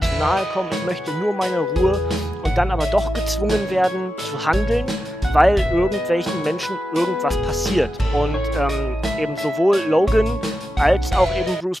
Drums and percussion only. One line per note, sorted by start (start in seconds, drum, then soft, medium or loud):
0.02 kick loud
0.02 crash loud
0.37 closed hi-hat medium
0.72 snare loud
0.72 closed hi-hat medium
0.89 closed hi-hat medium
1.06 closed hi-hat medium
1.41 closed hi-hat loud
1.76 kick medium
1.76 closed hi-hat medium
1.93 closed hi-hat soft
2.11 snare loud
2.11 closed hi-hat loud
2.45 kick loud
2.45 closed hi-hat medium
2.81 closed hi-hat medium
2.98 closed hi-hat soft
3.15 closed hi-hat medium
3.50 snare loud
3.50 closed hi-hat loud
3.67 snare soft
3.84 closed hi-hat medium
4.19 closed hi-hat loud
4.53 kick medium
4.53 closed hi-hat medium
4.71 closed hi-hat soft
4.88 snare loud
4.88 closed hi-hat loud
5.05 closed hi-hat soft
5.22 kick medium
5.22 closed hi-hat medium
5.57 kick loud
5.57 closed hi-hat medium
5.92 closed hi-hat medium
6.26 snare loud
6.26 closed hi-hat medium
6.44 snare soft
6.44 closed hi-hat medium
6.61 closed hi-hat medium
6.96 closed hi-hat loud
7.30 kick medium
7.30 closed hi-hat medium
7.48 closed hi-hat soft
7.66 snare loud
7.66 closed hi-hat medium
8.00 kick loud
8.00 crash medium
8.52 closed hi-hat soft
8.69 closed hi-hat medium
9.03 snare loud
9.03 closed hi-hat loud
9.38 closed hi-hat medium
9.73 closed hi-hat loud
10.08 kick medium
10.08 closed hi-hat medium
10.26 closed hi-hat soft
10.43 snare loud
10.43 closed hi-hat loud
10.60 closed hi-hat medium
10.77 kick medium
10.77 closed hi-hat medium
11.12 kick loud
11.12 crash medium
11.47 closed hi-hat medium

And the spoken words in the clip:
zu nahe kommen, ich möchte nur meine Ruhe und dann aber doch gezwungen werden zu handeln, weil irgendwelchen Menschen irgendwas passiert. Und ähm, eben sowohl Logan als auch eben Bruce